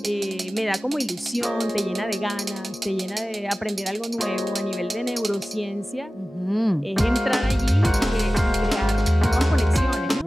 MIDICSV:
0, 0, Header, 1, 4, 480
1, 0, Start_track
1, 0, Tempo, 346821
1, 62, Time_signature, 4, 2, 24, 8
1, 14139, End_track
2, 0, Start_track
2, 0, Title_t, "Tine electric piano"
2, 0, Program_c, 0, 4
2, 0, Control_c, 0, 64, 127
2, 0, Note_on_c, 0, 56, 71
2, 0, Note_on_c, 0, 61, 69
2, 0, Note_on_c, 0, 65, 66
2, 0, Note_on_c, 0, 72, 80
2, 1938, Note_off_c, 0, 56, 0
2, 1944, Note_off_c, 0, 65, 0
2, 1947, Note_off_c, 0, 61, 0
2, 1950, Note_on_c, 0, 58, 71
2, 1960, Note_on_c, 0, 65, 65
2, 1967, Note_off_c, 0, 72, 0
2, 1973, Note_on_c, 0, 68, 66
2, 1984, Note_on_c, 0, 72, 66
2, 1996, Note_on_c, 0, 73, 66
2, 1999, Control_c, 0, 64, 0
2, 2007, Note_on_c, 0, 75, 79
2, 2241, Control_c, 0, 64, 127
2, 5774, Note_off_c, 0, 58, 0
2, 5783, Note_off_c, 0, 65, 0
2, 5790, Note_off_c, 0, 68, 0
2, 5791, Note_on_c, 0, 58, 74
2, 5795, Note_off_c, 0, 72, 0
2, 5801, Note_off_c, 0, 73, 0
2, 5802, Note_on_c, 0, 65, 70
2, 5807, Note_off_c, 0, 75, 0
2, 5814, Note_on_c, 0, 68, 67
2, 5826, Note_on_c, 0, 72, 68
2, 5837, Note_on_c, 0, 73, 68
2, 5850, Note_on_c, 0, 75, 79
2, 9618, Note_off_c, 0, 58, 0
2, 9624, Note_off_c, 0, 65, 0
2, 9630, Note_off_c, 0, 68, 0
2, 9636, Note_off_c, 0, 72, 0
2, 9636, Note_on_c, 0, 56, 95
2, 9642, Note_off_c, 0, 73, 0
2, 9648, Note_off_c, 0, 75, 0
2, 9651, Note_on_c, 0, 66, 89
2, 9667, Note_on_c, 0, 70, 86
2, 9678, Control_c, 0, 64, 0
2, 9680, Note_on_c, 0, 72, 86
2, 9696, Note_on_c, 0, 77, 105
2, 9924, Control_c, 0, 64, 127
2, 10811, Note_off_c, 0, 56, 0
2, 10828, Note_on_c, 0, 56, 99
2, 10829, Note_off_c, 0, 66, 0
2, 10837, Note_off_c, 0, 70, 0
2, 10843, Note_off_c, 0, 72, 0
2, 10843, Note_on_c, 0, 66, 88
2, 10851, Note_off_c, 0, 77, 0
2, 10857, Note_on_c, 0, 70, 92
2, 10872, Note_on_c, 0, 72, 94
2, 10886, Note_on_c, 0, 78, 110
2, 11534, Note_off_c, 0, 56, 0
2, 11544, Note_off_c, 0, 66, 0
2, 11551, Note_on_c, 0, 56, 94
2, 11552, Note_off_c, 0, 70, 0
2, 11559, Note_off_c, 0, 72, 0
2, 11565, Note_on_c, 0, 66, 85
2, 11566, Note_off_c, 0, 78, 0
2, 11580, Note_on_c, 0, 70, 86
2, 11594, Note_on_c, 0, 72, 90
2, 11609, Note_on_c, 0, 77, 108
2, 12734, Note_off_c, 0, 56, 0
2, 12746, Note_off_c, 0, 66, 0
2, 12751, Note_on_c, 0, 56, 98
2, 12753, Note_off_c, 0, 70, 0
2, 12760, Note_off_c, 0, 72, 0
2, 12766, Note_on_c, 0, 66, 90
2, 12768, Note_off_c, 0, 77, 0
2, 12780, Note_on_c, 0, 70, 92
2, 12795, Note_on_c, 0, 72, 92
2, 12809, Note_on_c, 0, 78, 111
2, 13459, Note_off_c, 0, 56, 0
2, 13466, Note_off_c, 0, 66, 0
2, 13472, Note_on_c, 0, 61, 94
2, 13473, Note_off_c, 0, 70, 0
2, 13481, Note_off_c, 0, 72, 0
2, 13488, Note_off_c, 0, 78, 0
2, 13501, Note_on_c, 0, 65, 87
2, 13521, Control_c, 0, 64, 0
2, 13531, Note_on_c, 0, 72, 108
2, 13800, Control_c, 0, 64, 127
2, 14139, Note_off_c, 0, 61, 0
2, 14139, Note_off_c, 0, 65, 0
2, 14139, Note_off_c, 0, 72, 0
2, 14139, End_track
3, 0, Start_track
3, 0, Title_t, "Sub bass"
3, 0, Program_c, 1, 38
3, 9663, Note_on_c, 1, 32, 103
3, 9774, Note_off_c, 1, 32, 0
3, 10266, Note_on_c, 1, 32, 97
3, 10624, Note_on_c, 1, 44, 86
3, 10645, Note_off_c, 1, 32, 0
3, 10840, Note_off_c, 1, 44, 0
3, 10861, Note_on_c, 1, 32, 83
3, 11078, Note_off_c, 1, 32, 0
3, 11104, Note_on_c, 1, 27, 88
3, 12045, Note_off_c, 1, 27, 0
3, 12187, Note_on_c, 1, 32, 98
3, 12524, Note_off_c, 1, 32, 0
3, 12545, Note_on_c, 1, 39, 90
3, 13485, Note_off_c, 1, 39, 0
3, 13503, Note_on_c, 1, 32, 104
3, 13614, Note_off_c, 1, 32, 0
3, 14139, End_track
4, 0, Start_track
4, 0, Title_t, "Drums"
4, 64, Note_on_c, 9, 42, 87
4, 64, Note_on_c, 9, 54, 44
4, 202, Note_off_c, 9, 42, 0
4, 202, Note_off_c, 9, 54, 0
4, 307, Note_on_c, 9, 42, 64
4, 307, Note_on_c, 9, 54, 25
4, 430, Note_off_c, 9, 42, 0
4, 430, Note_on_c, 9, 42, 34
4, 445, Note_off_c, 9, 54, 0
4, 544, Note_off_c, 9, 42, 0
4, 544, Note_on_c, 9, 42, 89
4, 544, Note_on_c, 9, 54, 46
4, 668, Note_off_c, 9, 42, 0
4, 668, Note_on_c, 9, 42, 34
4, 682, Note_off_c, 9, 54, 0
4, 783, Note_off_c, 9, 42, 0
4, 783, Note_on_c, 9, 42, 63
4, 921, Note_off_c, 9, 42, 0
4, 1025, Note_on_c, 9, 42, 85
4, 1025, Note_on_c, 9, 54, 44
4, 1163, Note_off_c, 9, 42, 0
4, 1163, Note_off_c, 9, 54, 0
4, 1266, Note_on_c, 9, 42, 63
4, 1388, Note_off_c, 9, 42, 0
4, 1388, Note_on_c, 9, 42, 35
4, 1388, Note_on_c, 9, 54, 54
4, 1504, Note_off_c, 9, 42, 0
4, 1504, Note_off_c, 9, 54, 0
4, 1504, Note_on_c, 9, 42, 89
4, 1504, Note_on_c, 9, 54, 46
4, 1625, Note_off_c, 9, 42, 0
4, 1625, Note_on_c, 9, 42, 34
4, 1642, Note_off_c, 9, 54, 0
4, 1743, Note_off_c, 9, 42, 0
4, 1743, Note_on_c, 9, 42, 61
4, 1743, Note_on_c, 9, 54, 25
4, 1864, Note_off_c, 9, 54, 0
4, 1864, Note_on_c, 9, 54, 26
4, 1882, Note_off_c, 9, 42, 0
4, 1981, Note_off_c, 9, 54, 0
4, 1981, Note_on_c, 9, 42, 85
4, 1981, Note_on_c, 9, 54, 45
4, 2119, Note_off_c, 9, 42, 0
4, 2119, Note_off_c, 9, 54, 0
4, 2221, Note_on_c, 9, 42, 62
4, 2221, Note_on_c, 9, 54, 26
4, 2345, Note_off_c, 9, 42, 0
4, 2345, Note_on_c, 9, 42, 34
4, 2359, Note_off_c, 9, 54, 0
4, 2463, Note_off_c, 9, 42, 0
4, 2463, Note_on_c, 9, 42, 84
4, 2463, Note_on_c, 9, 54, 45
4, 2602, Note_off_c, 9, 42, 0
4, 2602, Note_off_c, 9, 54, 0
4, 2703, Note_on_c, 9, 42, 61
4, 2841, Note_off_c, 9, 42, 0
4, 2941, Note_on_c, 9, 42, 82
4, 2941, Note_on_c, 9, 54, 45
4, 3080, Note_off_c, 9, 42, 0
4, 3080, Note_off_c, 9, 54, 0
4, 3182, Note_on_c, 9, 42, 60
4, 3305, Note_off_c, 9, 42, 0
4, 3305, Note_on_c, 9, 42, 34
4, 3305, Note_on_c, 9, 54, 54
4, 3423, Note_off_c, 9, 42, 0
4, 3423, Note_off_c, 9, 54, 0
4, 3423, Note_on_c, 9, 42, 85
4, 3423, Note_on_c, 9, 54, 45
4, 3547, Note_off_c, 9, 42, 0
4, 3547, Note_on_c, 9, 42, 33
4, 3561, Note_off_c, 9, 54, 0
4, 3663, Note_off_c, 9, 42, 0
4, 3663, Note_on_c, 9, 42, 60
4, 3663, Note_on_c, 9, 54, 26
4, 3788, Note_off_c, 9, 54, 0
4, 3788, Note_on_c, 9, 54, 25
4, 3801, Note_off_c, 9, 42, 0
4, 3903, Note_off_c, 9, 54, 0
4, 3903, Note_on_c, 9, 42, 85
4, 3903, Note_on_c, 9, 54, 47
4, 4042, Note_off_c, 9, 42, 0
4, 4042, Note_off_c, 9, 54, 0
4, 4143, Note_on_c, 9, 42, 59
4, 4143, Note_on_c, 9, 54, 27
4, 4267, Note_off_c, 9, 42, 0
4, 4267, Note_on_c, 9, 42, 33
4, 4282, Note_off_c, 9, 54, 0
4, 4383, Note_off_c, 9, 42, 0
4, 4383, Note_on_c, 9, 42, 86
4, 4383, Note_on_c, 9, 54, 47
4, 4521, Note_off_c, 9, 42, 0
4, 4521, Note_off_c, 9, 54, 0
4, 4622, Note_on_c, 9, 42, 61
4, 4760, Note_off_c, 9, 42, 0
4, 4862, Note_on_c, 9, 42, 85
4, 4862, Note_on_c, 9, 54, 45
4, 5001, Note_off_c, 9, 42, 0
4, 5001, Note_off_c, 9, 54, 0
4, 5102, Note_on_c, 9, 42, 60
4, 5227, Note_off_c, 9, 42, 0
4, 5227, Note_on_c, 9, 42, 34
4, 5227, Note_on_c, 9, 54, 58
4, 5345, Note_off_c, 9, 42, 0
4, 5345, Note_off_c, 9, 54, 0
4, 5345, Note_on_c, 9, 42, 84
4, 5345, Note_on_c, 9, 54, 48
4, 5468, Note_off_c, 9, 42, 0
4, 5468, Note_on_c, 9, 42, 33
4, 5483, Note_off_c, 9, 54, 0
4, 5585, Note_off_c, 9, 42, 0
4, 5585, Note_on_c, 9, 42, 61
4, 5585, Note_on_c, 9, 54, 26
4, 5708, Note_off_c, 9, 54, 0
4, 5708, Note_on_c, 9, 54, 27
4, 5723, Note_off_c, 9, 42, 0
4, 5824, Note_off_c, 9, 54, 0
4, 5824, Note_on_c, 9, 42, 87
4, 5824, Note_on_c, 9, 54, 48
4, 5963, Note_off_c, 9, 42, 0
4, 5963, Note_off_c, 9, 54, 0
4, 6063, Note_on_c, 9, 42, 64
4, 6063, Note_on_c, 9, 54, 28
4, 6186, Note_off_c, 9, 42, 0
4, 6186, Note_on_c, 9, 42, 34
4, 6201, Note_off_c, 9, 54, 0
4, 6304, Note_off_c, 9, 42, 0
4, 6304, Note_on_c, 9, 42, 90
4, 6304, Note_on_c, 9, 54, 49
4, 6442, Note_off_c, 9, 42, 0
4, 6442, Note_off_c, 9, 54, 0
4, 6543, Note_on_c, 9, 42, 63
4, 6682, Note_off_c, 9, 42, 0
4, 6784, Note_on_c, 9, 42, 86
4, 6784, Note_on_c, 9, 54, 48
4, 6922, Note_off_c, 9, 42, 0
4, 6922, Note_off_c, 9, 54, 0
4, 7022, Note_on_c, 9, 42, 63
4, 7146, Note_off_c, 9, 42, 0
4, 7146, Note_on_c, 9, 42, 35
4, 7146, Note_on_c, 9, 54, 58
4, 7262, Note_off_c, 9, 42, 0
4, 7262, Note_off_c, 9, 54, 0
4, 7262, Note_on_c, 9, 42, 85
4, 7262, Note_on_c, 9, 54, 50
4, 7386, Note_off_c, 9, 42, 0
4, 7386, Note_on_c, 9, 42, 35
4, 7401, Note_off_c, 9, 54, 0
4, 7504, Note_off_c, 9, 42, 0
4, 7504, Note_on_c, 9, 42, 61
4, 7504, Note_on_c, 9, 54, 27
4, 7627, Note_off_c, 9, 54, 0
4, 7627, Note_on_c, 9, 54, 28
4, 7642, Note_off_c, 9, 42, 0
4, 7765, Note_off_c, 9, 54, 0
4, 9663, Note_on_c, 9, 36, 120
4, 9663, Note_on_c, 9, 42, 85
4, 9663, Note_on_c, 9, 54, 51
4, 9665, Note_on_c, 9, 51, 83
4, 9801, Note_off_c, 9, 36, 0
4, 9802, Note_off_c, 9, 42, 0
4, 9802, Note_off_c, 9, 54, 0
4, 9803, Note_off_c, 9, 51, 0
4, 9905, Note_on_c, 9, 42, 100
4, 9911, Note_on_c, 9, 51, 70
4, 10043, Note_off_c, 9, 42, 0
4, 10050, Note_off_c, 9, 51, 0
4, 10143, Note_on_c, 9, 38, 122
4, 10147, Note_off_c, 9, 38, 0
4, 10147, Note_on_c, 9, 38, 121
4, 10147, Note_on_c, 9, 42, 87
4, 10147, Note_on_c, 9, 54, 54
4, 10151, Note_on_c, 9, 51, 85
4, 10263, Note_off_c, 9, 38, 0
4, 10263, Note_on_c, 9, 38, 58
4, 10286, Note_off_c, 9, 42, 0
4, 10286, Note_off_c, 9, 54, 0
4, 10290, Note_off_c, 9, 51, 0
4, 10372, Note_off_c, 9, 38, 0
4, 10372, Note_on_c, 9, 38, 43
4, 10381, Note_on_c, 9, 51, 72
4, 10382, Note_on_c, 9, 36, 63
4, 10385, Note_on_c, 9, 42, 98
4, 10510, Note_off_c, 9, 38, 0
4, 10510, Note_on_c, 9, 54, 29
4, 10519, Note_off_c, 9, 51, 0
4, 10520, Note_off_c, 9, 36, 0
4, 10523, Note_off_c, 9, 42, 0
4, 10620, Note_on_c, 9, 51, 90
4, 10624, Note_off_c, 9, 54, 0
4, 10624, Note_on_c, 9, 42, 83
4, 10624, Note_on_c, 9, 54, 54
4, 10759, Note_off_c, 9, 51, 0
4, 10763, Note_off_c, 9, 42, 0
4, 10763, Note_off_c, 9, 54, 0
4, 10857, Note_on_c, 9, 51, 73
4, 10861, Note_on_c, 9, 36, 110
4, 10864, Note_on_c, 9, 42, 101
4, 10985, Note_on_c, 9, 54, 65
4, 10990, Note_on_c, 9, 38, 44
4, 10995, Note_off_c, 9, 51, 0
4, 10999, Note_off_c, 9, 36, 0
4, 11002, Note_off_c, 9, 42, 0
4, 11097, Note_off_c, 9, 38, 0
4, 11097, Note_on_c, 9, 38, 107
4, 11101, Note_off_c, 9, 38, 0
4, 11101, Note_off_c, 9, 54, 0
4, 11101, Note_on_c, 9, 38, 120
4, 11101, Note_on_c, 9, 42, 85
4, 11101, Note_on_c, 9, 54, 53
4, 11108, Note_on_c, 9, 46, 76
4, 11239, Note_off_c, 9, 38, 0
4, 11239, Note_off_c, 9, 42, 0
4, 11239, Note_off_c, 9, 54, 0
4, 11246, Note_off_c, 9, 46, 0
4, 11341, Note_on_c, 9, 42, 96
4, 11341, Note_on_c, 9, 54, 29
4, 11350, Note_on_c, 9, 51, 71
4, 11479, Note_off_c, 9, 42, 0
4, 11479, Note_off_c, 9, 54, 0
4, 11488, Note_off_c, 9, 51, 0
4, 11571, Note_on_c, 9, 51, 96
4, 11580, Note_on_c, 9, 36, 125
4, 11582, Note_on_c, 9, 42, 85
4, 11582, Note_on_c, 9, 54, 51
4, 11709, Note_off_c, 9, 51, 0
4, 11718, Note_off_c, 9, 36, 0
4, 11720, Note_off_c, 9, 42, 0
4, 11720, Note_off_c, 9, 54, 0
4, 11819, Note_on_c, 9, 51, 71
4, 11821, Note_on_c, 9, 42, 101
4, 11946, Note_on_c, 9, 38, 50
4, 11957, Note_off_c, 9, 51, 0
4, 11959, Note_off_c, 9, 42, 0
4, 12061, Note_off_c, 9, 38, 0
4, 12061, Note_on_c, 9, 38, 117
4, 12062, Note_off_c, 9, 38, 0
4, 12062, Note_on_c, 9, 38, 127
4, 12062, Note_on_c, 9, 42, 83
4, 12062, Note_on_c, 9, 54, 52
4, 12066, Note_on_c, 9, 51, 89
4, 12191, Note_off_c, 9, 38, 0
4, 12191, Note_on_c, 9, 38, 43
4, 12200, Note_off_c, 9, 42, 0
4, 12200, Note_off_c, 9, 54, 0
4, 12204, Note_off_c, 9, 51, 0
4, 12301, Note_on_c, 9, 42, 97
4, 12305, Note_on_c, 9, 51, 69
4, 12330, Note_off_c, 9, 38, 0
4, 12425, Note_on_c, 9, 54, 28
4, 12426, Note_on_c, 9, 38, 49
4, 12440, Note_off_c, 9, 42, 0
4, 12444, Note_off_c, 9, 51, 0
4, 12542, Note_off_c, 9, 54, 0
4, 12542, Note_on_c, 9, 42, 84
4, 12542, Note_on_c, 9, 54, 50
4, 12548, Note_on_c, 9, 51, 86
4, 12564, Note_off_c, 9, 38, 0
4, 12680, Note_off_c, 9, 42, 0
4, 12680, Note_off_c, 9, 54, 0
4, 12687, Note_off_c, 9, 51, 0
4, 12780, Note_on_c, 9, 36, 116
4, 12781, Note_on_c, 9, 42, 99
4, 12783, Note_on_c, 9, 51, 67
4, 12906, Note_on_c, 9, 54, 62
4, 12914, Note_on_c, 9, 38, 52
4, 12919, Note_off_c, 9, 36, 0
4, 12920, Note_off_c, 9, 42, 0
4, 12921, Note_off_c, 9, 51, 0
4, 13021, Note_off_c, 9, 38, 0
4, 13021, Note_on_c, 9, 38, 115
4, 13022, Note_off_c, 9, 38, 0
4, 13022, Note_off_c, 9, 54, 0
4, 13022, Note_on_c, 9, 38, 127
4, 13022, Note_on_c, 9, 42, 87
4, 13022, Note_on_c, 9, 54, 51
4, 13030, Note_on_c, 9, 51, 90
4, 13126, Note_off_c, 9, 38, 0
4, 13126, Note_on_c, 9, 38, 59
4, 13144, Note_on_c, 9, 36, 63
4, 13161, Note_off_c, 9, 42, 0
4, 13161, Note_off_c, 9, 54, 0
4, 13168, Note_off_c, 9, 51, 0
4, 13264, Note_off_c, 9, 38, 0
4, 13264, Note_on_c, 9, 42, 96
4, 13264, Note_on_c, 9, 51, 72
4, 13264, Note_on_c, 9, 54, 28
4, 13283, Note_off_c, 9, 36, 0
4, 13378, Note_off_c, 9, 51, 0
4, 13378, Note_on_c, 9, 51, 46
4, 13403, Note_off_c, 9, 42, 0
4, 13403, Note_off_c, 9, 54, 0
4, 13498, Note_off_c, 9, 51, 0
4, 13498, Note_on_c, 9, 51, 82
4, 13501, Note_on_c, 9, 36, 124
4, 13503, Note_on_c, 9, 42, 85
4, 13503, Note_on_c, 9, 54, 50
4, 13637, Note_off_c, 9, 51, 0
4, 13640, Note_off_c, 9, 36, 0
4, 13641, Note_off_c, 9, 42, 0
4, 13641, Note_off_c, 9, 54, 0
4, 13733, Note_on_c, 9, 51, 64
4, 13742, Note_on_c, 9, 42, 99
4, 13872, Note_off_c, 9, 51, 0
4, 13880, Note_off_c, 9, 42, 0
4, 13969, Note_on_c, 9, 38, 104
4, 13982, Note_off_c, 9, 38, 0
4, 13982, Note_on_c, 9, 38, 127
4, 13982, Note_on_c, 9, 42, 84
4, 13982, Note_on_c, 9, 54, 51
4, 13984, Note_on_c, 9, 51, 84
4, 14121, Note_off_c, 9, 38, 0
4, 14121, Note_off_c, 9, 42, 0
4, 14121, Note_off_c, 9, 54, 0
4, 14123, Note_off_c, 9, 51, 0
4, 14139, End_track
0, 0, End_of_file